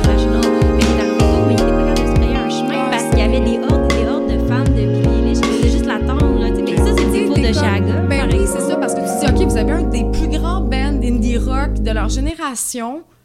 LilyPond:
<<
  \new Staff \with { instrumentName = "Ambient pad" } { \time 4/4 \key aes \major \tempo 4 = 78 << { <aes g'' c'''>2 <bes' des'''>2 | <bes des'>1 | <ges f''>1 | <aes ees' g' c''>1 | } \\ { ees'''1 | aes'1 | bes'1 | r1 | } >> }
  \new Staff \with { instrumentName = "Tine electric piano" } { \time 4/4 \key aes \major << { r1 | r1 | r2 r8. c''16 des''16 ees''16 f''16 ges''16~ | ges''16 r2. r8. | } \\ { <bes ees' g' aes' c''>8 <bes ees' g' aes' c''>8. r16 <bes ees' g' aes' ees''>8 <bes ees' f' g' des''>4. r8 | <bes des' f' aes' c''>8 r16 <bes des' f' aes' des''>4~ <bes des' f' aes' des''>16 r8 <bes des' f' aes' bes'>4~ <bes des' f' aes' bes'>16 r16 | <aes des' f' ges' bes'>8 r16 <aes des' f' ges' bes'>4~ <aes des' f' ges' bes'>16 r2 | <aes c' ees' g' bes'>1 | } >> }
  \new Staff \with { instrumentName = "Clean electric guitar" } { \time 4/4 \key aes \major aes8 c'8 des'16 ees'16 g'8 ees8 des'8 g'8 des'8 | r1 | r1 | r1 | }
  \new Staff \with { instrumentName = "Sub bass" } { \clef bass \time 4/4 \key aes \major aes,,8 r16 c,8 r16 ees,16 aes,16 ees,,8 g,,8 r4 | bes,,8 r16 c,8 r16 bes,,16 bes,8. bes,,8 bes,,16 bes,,16 r16 des,16 | ges,,8 r16 bes,,8 r16 des,16 ges,8. ges,,8 r4 | aes,,1 | }
  \new DrumStaff \with { instrumentName = "Drums" } \drummode { \time 4/4 <hh bd>8 hh16 bd16 <hh sn>8 <hho bd>8 hh8 hh16 bd16 r4 | bd8. bd16 ss4 bd8 bd8 ss16 bd8. | bd8. bd16 ss8 bd8 r8. bd16 r4 | <bd tomfh>4 r4 r4 r4 | }
>>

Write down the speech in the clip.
National. Fait qu'il est arrivé tôt, mais il était pas capable de se frayer un chemin Ah, parce qu'il y avait des hordes et des hordes de fans de Billie Eilish qui faisaient juste l'attendre. Là, tu sais. Ben, ça, c'est le défaut de comme-. Ben par oui, c'est ça, parce que tu dis, OK, vous avez un des plus grands bands indie rock de leur génération.